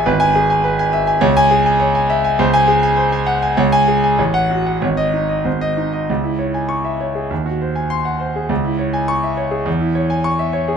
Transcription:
grand piano
0.06 G#1 B4
0.20 G#5
0.35 G#4
0.50 G#5
0.64 B4
0.79 G#5
0.93 E5
1.07 G#5
1.21 C#2 C#5
1.37 G#5
1.51 G#4
1.66 G#5
1.80 C#5
1.95 G#5
2.10 E5
2.24 G#5
2.39 C#2 C5
2.54 G#5
2.68 G#4
2.83 G#5
2.97 C5
3.12 G#5
3.27 F#5
3.42 G#5
3.57 C#2 C#5
3.72 G#5
3.88 G#4
4.04 G#5
4.19 A1 C#5
4.34 F#5
4.51 F#4
4.66 F#5
4.82 G#1 C#5
4.97 D#5
5.13 D#4
5.29 D#5
5.45 G#1 C5
5.61 D#5
5.77 D#4
5.93 D#5
6.09 C#2
6.23 E4
6.39 C#5
6.54 G#5
6.69 C#6
6.85 E5
7.00 C#5
7.15 G#4
7.30 D#2
7.46 F#4
7.61 C5
7.75 G#5
7.90 C6
8.05 F#5
8.20 C5
8.36 G#4
8.49 C#2
8.64 E4
8.79 C#5
8.93 G#5
9.08 C#6
9.23 E5
9.37 C#5
9.51 G#4
9.66 E2
9.80 E4
9.95 C#5
10.10 G#5
10.24 C#6
10.39 E5
10.53 C#5
10.68 G#4

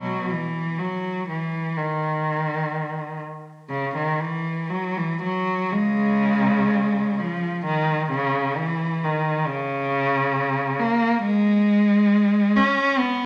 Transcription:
cello
Already playing: B2 F#3
0.31 E3
0.79 F#3
1.29 E3
1.77 D#3
3.70 C#3
3.96 D#3
4.20 E3
4.69 F#3
4.97 E3
5.22 F#3
5.72 C#3 G#3
7.19 F3
7.65 D#3
8.11 C#3
8.57 E3
9.04 D#3
9.47 C#3
10.79 A#3
11.23 G#3
12.56 C#4
12.99 B3

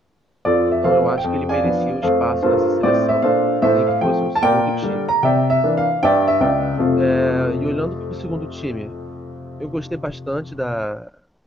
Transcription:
upright piano
0.45 F2 F4 A4 D5
0.72 E5
0.84 F3 A3 C4 A4 C5 F5
1.18 G5
1.24 F2
1.49 D5 F5 G#5
1.63 F3 B3 D4
2.02 F2 A3 A4 C5 F5
2.43 G2 A#3 F4 A4 C5
2.83 A2 C4 D5
3.09 E5
3.22 A#2 D4 A4 C5 F5
3.62 A2 A4 C5 E5
3.87 F5
4.01 F3 A3 C4 G5
4.35 A5
4.42 A#2 A#4 D5 G5
4.82 D3 G3 D4
5.09 A#5
5.23 C3 D5 E5 G5
5.50 E5
5.64 E3 A#3 D4
5.77 F5
6.03 G2 D5 E5 G5
6.28 E5
6.40 C#2 C#3 D5 E5 G5
6.78 F2 C3 A3 C4 F4 A4 F5

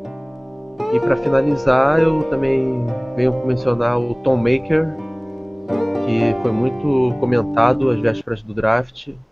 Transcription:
steel-string acoustic guitar
Already playing: G3 C4 D#4 G4
0.05 C3
0.78 G3 A#4
1.02 F4
1.22 C4 A#4
1.48 G2 A#4
1.74 F4
1.93 C4
1.98 A#4
2.19 G3 D#4
2.88 C3 C4
3.32 C4
3.59 G3
4.01 G4
4.28 G2
4.71 D#4
4.98 G3
5.68 G2 G3 A#3 D4
5.72 G4 A#4
5.95 A#3 G4
6.20 D4 F4
6.39 G3
6.44 G4
7.10 D3
7.81 G3

